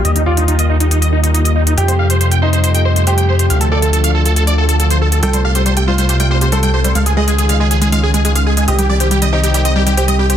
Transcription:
<<
  \new Staff \with { instrumentName = "Supersaw synth" } { \time 4/4 \key f \mixolydian \tempo 4 = 139 ees''16 ees'16 d''16 ees'16 ees'16 ees''16 ees'16 ees'16 ees'16 ees''16 ees'16 ees'16 ees'16 ees''16 ees'16 ees'16 | g''16 c''16 f''16 c''16 c''16 g''16 c''16 c''16 c''16 g''16 c''16 c''16 c''16 g''16 c''16 c''16 | f''16 a'16 d''16 a'16 a'16 f''16 a'16 a'16 a'16 d''16 a'16 a'16 a'16 c''16 a'16 a'16 | g''16 c''16 f''16 c''16 c''16 g''16 c''16 c''16 c''16 g''16 c''16 c''16 c''16 g''16 c''16 c''16 |
f''16 aes'16 ees''16 aes'16 aes'16 f''16 aes'16 aes'16 aes'16 f''16 aes'16 aes'16 aes'16 f''16 aes'16 aes'16 | ees''16 g'16 d''16 g'16 g'16 ees''16 g'16 g'16 g'16 ees''16 g'16 g'16 g'16 ees''16 g'16 g'16 | }
  \new Staff \with { instrumentName = "Grand piano" } { \time 4/4 \key f \mixolydian g'8 f'4 r2 r8 | g'4. ees'4. g'4~ | g'8 a'4 r2 r8 | a'4. f'4. a'4~ |
a'8 aes'4 r2 r8 | g'4. ees'4. g'4 | }
  \new Staff \with { instrumentName = "Analog synth pad" } { \clef bass \time 4/4 \key f \mixolydian <ees g bes f'>8 <ees g bes f'>8 <ees g bes f'>8 <ees g bes f'>16 <ees g bes f'>16 <ees g bes f'>8 <ees g bes f'>8 <ees g bes f'>8 r16 <ees g bes f'>16 | <c g a f'>8 <c g a f'>8 <c g a f'>8 <c g a f'>16 <c g a f'>16 <c g a f'>8 <c g a f'>8 <c g a f'>8 r16 <c g a f'>16 | <d f a f'>8 <d f a f'>8 <d f a f'>8 <d f a f'>16 <d f a f'>16 <d f a f'>8 <d f a f'>8 <d f a f'>8 r16 <d f a f'>16 | <c g a f'>8 <c g a f'>8 <c g a f'>8 <c g a f'>16 <c g a f'>16 <c g a f'>8 <c g a f'>8 <c g a f'>8 r16 <c g a f'>16 |
<ees aes des' f'>8 <ees aes des' f'>8 <ees aes des' f'>8 <ees aes des' f'>16 <ees aes des' f'>16 <ees aes des' f'>8 <ees aes des' f'>8 <ees aes des' f'>8 r16 <ees aes des' f'>16 | <ees g c' g'>8 <ees g c' g'>8 <ees g c' g'>8 <ees g c' g'>16 <ees g c' g'>16 <ees g c' g'>8 <ees g c' g'>8 <ees g c' g'>8 r16 <ees g c' g'>16 | }
  \new Staff \with { instrumentName = "Synth arpeggio sound" } { \clef bass \time 4/4 \key f \mixolydian r1 | r1 | r1 | g16 g16 g'16 g16 g16 g'16 g16 g16 g'16 g16 g16 g'16 g16 g16 g'16 g16 |
aes16 aes'16 aes16 aes16 aes'16 aes16 aes16 aes'16 aes16 aes16 aes'16 aes16 aes16 aes'16 aes16 aes16 | c''16 g16 g16 c''16 g16 g16 c''16 g16 g16 c''16 g16 g16 c''16 g16 g16 c''16 | }
  \new Staff \with { instrumentName = "Analog synth bass" } { \clef bass \time 4/4 \key f \mixolydian ees,1 | f,1 | d,1 | c,1 |
des,1 | c,1 | }
  \new DrumStaff \with { instrumentName = "Drums" } \drummode { \time 4/4 hh16 hh8 hh16 hh16 hh8 hh16 hh16 hh8 hh16 hh16 hh8 hh16 | hh16 hh8 hh16 hh16 hh8 hh16 hh16 hh8 hh16 hh16 hh8 hh16 | hh16 hh8 hh16 hh16 hh8 hh16 hh16 hh8 hh16 hh16 hh8 hh16 | hh16 hh8 hh16 hh16 hh8 hh16 hh16 hh8 hh16 hh16 hh8 hh16 |
hh16 hh8 hh16 hh16 hh8 hh16 hh16 hh8 hh16 hh16 hh8 hh16 | hh16 hh8 hh16 hh16 hh8 hh16 hh16 hh8 hh16 hh16 hh8 hh16 | }
>>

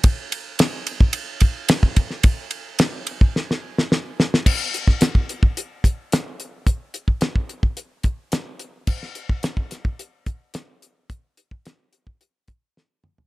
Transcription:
\new DrumStaff \with { instrumentName = "Drums" } \drummode { \time 4/4 \tempo 4 = 108 <bd cymr>8 cymr8 <cymr sn>8 cymr16 bd16 cymr8 <bd cymr>8 <cymr sn>16 bd16 <bd cymr>16 sn16 | <bd cymr>8 cymr8 <cymr sn>8 cymr16 bd16 sn16 sn8 sn16 sn8 sn16 sn16 | <cymc bd>8 hh16 <bd sn>16 <hh sn>16 bd16 hh16 bd16 hh8 <hh bd>8 <hh sn>8 hh8 | <hh bd>8 hh16 bd16 <hh sn>16 bd16 hh16 bd16 hh8 <hh bd>8 <hh sn>8 hh8 |
<cymc bd>16 sn16 hh16 bd16 <hh sn>16 bd16 <hh sn>16 bd16 hh8 <hh bd>8 <hh sn>8 hh8 | <hh bd>8 hh16 bd16 <hh sn>8 hh16 bd16 hh8 <hh bd>8 sn8 toml16 tomfh16 | }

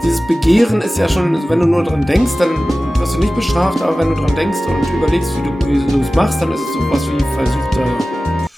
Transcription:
<<
  \new Staff \with { instrumentName = "Flute" } { \time 4/4 \key des \lydian \tempo 4 = 113 bes''4 aes''8 bes''4. g''4 | c'''4 des'''4 c'''4. c'''8 | bes''2~ bes''8 r8 g''4 | c'''4. bes''2~ bes''8 | }
  \new Staff \with { instrumentName = "Horn section" } { \time 4/4 \key des \lydian r1 | <c' f' aes' c''>2.~ <c' f' aes' c''>8 r8 | <des' ges' bes' des''>2. r8 <ees' bes' c'' ees''>8~ | <ees' bes' c'' ees''>1 | }
  \new Staff \with { instrumentName = "Clean electric guitar" } { \time 4/4 \key des \lydian <d' aes' c''>16 r8 <d' aes' d''>16 r16 <d' aes' d''>16 <d' aes' c''>16 r16 <des' g' c''>16 r8 <des' g' des''>16 r16 <des' g' c''>16 r8 | r16 <f' aes' c''>16 <f' aes' c''>16 r16 <f' aes' c''>16 r8 <f' aes' c''>16 r8 <f' aes' c''>16 r4 r16 | r16 <f' bes' des''>16 <f' bes' des''>16 r16 <f' bes' des''>16 r8 <f' bes' des''>16 r8 <f' bes' des''>16 r4 r16 | r16 <des' g' c''>16 <des' g' c''>16 r16 <des' g' c''>16 r8 <des' g' c''>16 r8 <des' g' c''>16 r4 r16 | }
  \new Staff \with { instrumentName = "Grand piano" } { \time 4/4 \key des \lydian <aes c' d' f' bes'>8 r16 <aes c' d' f' bes'>8. r16 <aes c' d' f' c''>16 <g c' des' f' bes'>4. r8 | <f c' des' ees' aes'>8 r16 <f c' des' ees' aes'>16 r16 <f c' des' ees' aes'>8 r16 <f c' des' ees' aes'>8 r16 <f c' des' ees' aes'>16 r16 <f c' des' ees' g'>8 r16 | <ges bes des' f' aes'>8 r16 <ges bes des' f' aes'>16 r16 <ges bes des' f' aes'>8 r16 <ges bes des' f' aes'>8 r16 <ges bes des' f' aes'>16 r16 <ges bes des' f' bes'>16 <g c' des' f' bes'>8~ | <g c' des' f' bes'>8 r16 <g c' des' f' bes'>16 r16 <g c' des' f' des''>8 r16 <g c' des' f' c''>8 r16 <g c' des' f' des''>16 r16 <g c' des' f' bes'>8 r16 | }
  \new Staff \with { instrumentName = "Fingered electric bass" } { \clef bass \time 4/4 \key des \lydian bes,,8 r16 bes,,16 r16 bes,16 r16 f,16 ees,16 ees16 r16 bes,16 g,8 d,8 | des,8 r16 des,16 c,8 bes,,8 aes,,8 des,8 r8 g,,8 | ges,,8 r16 ges,,16 f,,8 c,8 bes,,8 c,8 bes,,8 ees,8~ | ees,8 r16 ees,16 ees,8 des,8 c,8 bes,,8 r8 fes,8 | }
  \new DrumStaff \with { instrumentName = "Drums" } \drummode { \time 4/4 hh8 <hh sn>16 bd16 <hh sn>8 hh8 <bd sn>8 tommh8 toml8 tomfh16 tomfh16 | <cymc bd>8 <hh sn>16 hh16 sn16 hh16 <hh bd>16 hh16 <hh bd>16 hh16 <hh bd>16 hh16 sn16 sn16 hh16 hh16 | <hh bd>8 <hh sn>16 hh16 sn8 <hh bd>16 hh16 hh8 <hh bd>16 hh16 sn16 sn16 <hh bd>16 hh16 | hh8 hh16 hh16 sn16 hh16 <hh bd>16 hh16 <hh bd>16 hh16 <hh bd>16 hh16 sn16 sn16 hh16 hh16 | }
>>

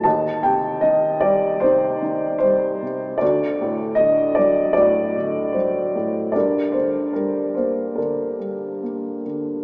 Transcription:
<<
  \new Staff \with { instrumentName = "Upright piano" } { \time 4/4 \key g \minor \tempo 4 = 76 << { a''8 g''8 ees''8 d''8 c''4 c''4 | d''4 ees''8 d''8 d''4 c''4 | d''8 c''8 bes'8 c''8 bes'4. r8 | } \\ { ees''2 ees'2 | fis'2 fis'2 | bes'2 d'2 | } >> }
  \new Staff \with { instrumentName = "Upright piano" } { \clef bass \time 4/4 \key g \minor ees,8 c8 ees8 g8 c8 ees8 g8 c8 | d,8 a,8 d8 fis8 a,8 d8 fis8 a,8 | g,8 d8 g8 bes8 d8 g8 bes8 d8 | }
>>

